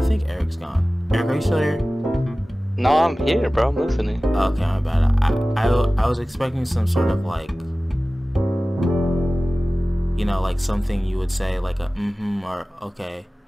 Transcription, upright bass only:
X:1
M:4/4
L:1/8
Q:"Swing" 1/4=172
K:F
V:1 name="Upright bass" clef=bass
D,,2 E,,2 F,,2 A,,2 | G,,2 B,,2 (3C, B,, G,, G,,2 | F,,2 D,,2 C,, z B,,,2 | A,,,2 G,,,2 ^F,,,2 A,,,2 |
G,,,2 D,,2 E,,2 F,,2 | G,, z E,,2 C,,2 G,,2 | F,,,8- | F,,,8 |]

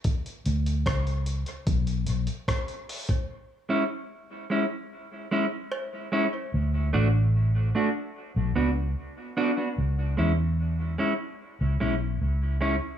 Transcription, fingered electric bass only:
X:1
M:4/4
L:1/16
Q:1/4=74
K:C#phr
V:1 name="Fingered electric bass" clef=bass
z2 D,,2 C,,3 z B,,,2 B,,, z4 z | z16 | D,,2 A,,,4 z3 B,,, C,,2 z4 | C,,2 E,,4 z3 C,, B,,,2 C,,3 z |]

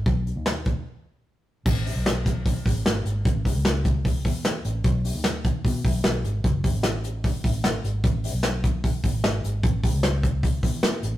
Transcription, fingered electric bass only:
X:1
M:4/4
L:1/16
Q:1/4=150
K:Alyd
V:1 name="Fingered electric bass" clef=bass
B,,,3 D,,4- D,, z8 | A,,,3 B,,,6- B,,, A,,,2 G,,,2 G,,,2 | A,,,3 C,,6- C,, E,,4 A,,,2 | B,,,3 D,,4- D,, B,,2 B,,,2 B,,,2 G,,,2 |
F,,,3 A,,,6- A,,, A,,,4 G,,,2 | A,,,3 B,,,6- B,,, A,,,2 G,,,2 G,,,2 | A,,,3 C,,6- C,, E,,4 A,,,2 |]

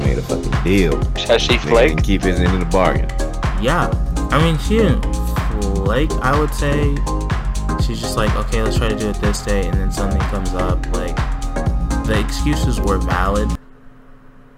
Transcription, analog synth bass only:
X:1
M:4/4
L:1/16
Q:"Swing 16ths" 1/4=124
K:Fm
V:1 name="Analog synth bass" clef=bass
F,,,3 E,,, z2 F,,,3 F,,,3 F,,,2 F,,,2 | E,,,3 D,, z2 E,,,3 E,,,3 E,,,2 E,,,2 | B,,,3 A,,, z2 B,,,3 B,,,3 B,,,2 B,,,2 | A,,,3 E,,, z2 A,,,3 A,,,3 A,,,2 A,,,2 |
F,,,3 E,,, z2 F,,,3 F,,,3 F,,,2 F,,,2 | E,,,3 D,, z2 E,,,3 E,,,3 E,,,2 E,,,2 | B,,,3 A,,, z2 B,,,3 B,,,3 B,,,2 B,,,2 |]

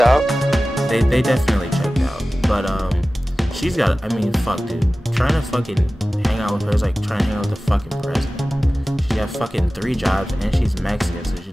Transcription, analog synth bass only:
X:1
M:4/4
L:1/16
Q:1/4=126
K:Dblyd
V:1 name="Analog synth bass" clef=bass
D,, z D, D, D,, z D, D, D,,2 D, z D,, z D, z | F,, z F,,, F,,, F,, z F,,, F,,, F,, z F,,,2 F,, z F,,, z | B,,, z B,, B,, B,,, z B,, B,, B,,, z B,,2 B,,, z B,, z | A,,, z A,, A,, A,,, z A,, A,, A,,, z A,,2 A,,, z A,, z |
D,, z D, D, D,, z D, D, D,,2 D, z D,, z D, z | F,, z F,,, F,,, F,, z F,,, F,,, F,, z F,,,2 F,, z F,,, z |]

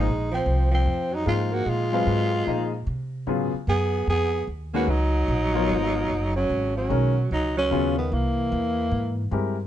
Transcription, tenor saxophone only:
X:1
M:4/4
L:1/8
Q:"Swing" 1/4=149
K:Dbmix
V:1 name="Tenor saxophone"
E =C2 C2 E F G | F6 z2 | z2 A2 A2 z G | E6- E D- |
D D3 E D2 C | B,6 z2 |]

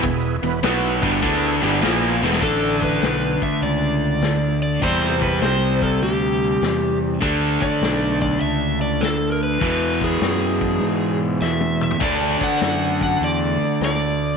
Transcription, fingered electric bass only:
X:1
M:4/4
L:1/8
Q:"Swing" 1/4=100
K:Dlyd
V:1 name="Fingered electric bass" clef=bass
E,,, E,,, B,,, =G,,, D,, G,,, ^A,,, E,,, | A,,,2 B,,, z C,,2 D,,2 | E,,2 =C,,2 D,,2 E,,2 | D,, z B,,,2 C,,2 D,,2 |
E,,2 F,,2 G,,2 E,,2 | D,, z F,,2 E,, z D,,2 |]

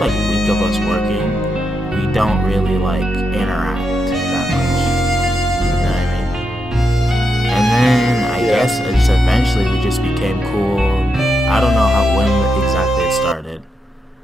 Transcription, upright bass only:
X:1
M:6/8
L:1/8
Q:3/8=54
K:Bbm
V:1 name="Upright bass" clef=bass
A,,,4- A,,, F,,, | G,,,4- G,,, G,,, | F,,,3 F,,,2 =A,,, | B,,,4- B,,, A,,, |
B,,,4- B,,, B,,, | C,,4- C,, G,,, |]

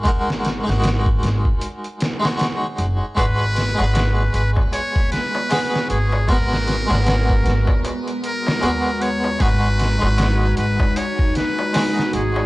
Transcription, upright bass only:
X:1
M:4/4
L:1/16
Q:"Swing 16ths" 1/4=77
K:G#m
V:1 name="Upright bass" clef=bass
G,,,3 G,,,3 G,,, z6 z F,,, z | G,,,3 G,,,3 G,,, z6 z G,,,2- | G,,,3 G,,,3 G,,, z4 z D,,4 | G,,,3 G,,,3 G,,, z6 z G,,,2 |]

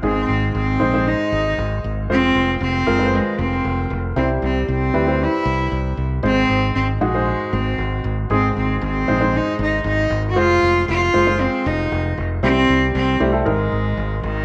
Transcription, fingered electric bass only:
X:1
M:4/4
L:1/16
Q:1/4=116
K:Ab
V:1 name="Fingered electric bass" clef=bass
A,,,2 A,,,2 A,,,2 B,,,3 z A,,,2 A,,,2 A,,,2 | F,,,2 F,,,2 F,,,2 _G,,,3 z F,,,2 F,,,2 F,,,2 | C,,2 C,,2 C,,2 =D,,3 z C,,2 C,,2 C,,2 | A,,,2 A,,,2 A,,,2 B,,,3 z A,,,2 A,,,2 A,,,2 |
A,,,2 A,,,2 A,,,2 B,,,3 z A,,,2 A,,,2 A,,,2 | F,,,2 F,,,2 F,,,2 _G,,,3 z F,,,2 F,,,2 F,,,2 | C,,2 C,,2 C,,2 C,,2 A,,,2 A,,,2 A,,,2 A,,,2 |]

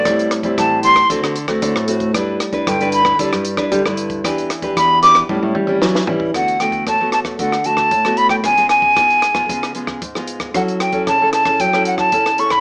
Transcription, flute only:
X:1
M:4/4
L:1/16
Q:1/4=114
K:D
V:1 name="Flute"
d2 z2 a2 =c'2 z8 | z4 g2 b2 z8 | z4 b2 d'2 z8 | f2 g2 a2 a2 f2 a4 b g |
^g2 g8 z6 | f2 g2 a2 a2 g2 f a3 c' b |]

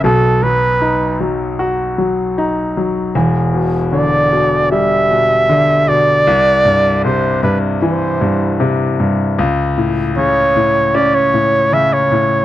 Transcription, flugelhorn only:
X:1
M:4/4
L:1/16
Q:1/4=77
K:Em
V:1 name="Flugelhorn"
A2 B4 z8 z2 | z4 d4 e6 d2- | d4 c2 B2 c4 z4 | z4 ^c4 d c3 e c3 |]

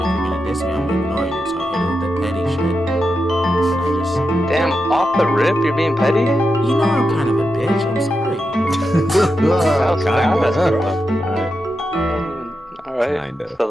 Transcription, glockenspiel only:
X:1
M:3/4
L:1/16
Q:1/4=106
K:D
V:1 name="Glockenspiel"
a' z8 d' z c' | a' z8 d' z =c' | a' z8 d' z =c' | a' z8 z2 c' |
a' z8 z2 c' | c' z8 z2 c' | c' z8 z2 c' | e'2 z8 z2 |]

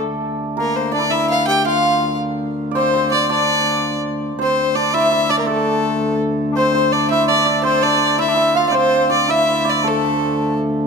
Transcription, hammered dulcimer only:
X:1
M:6/8
L:1/16
Q:3/8=110
K:Dm
V:1 name="Hammered dulcimer"
z6 B4 d2 | e6 f6 | z4 z3/2 d/2 c2 c2 d2 | d8 z4 |
c4 d2 e2 e2 d2 | A8 z4 | c2 c2 d2 e2 d2 d2 | c2 d4 e2 e2 f2 |
c4 d2 e4 d2 | A8 z4 |]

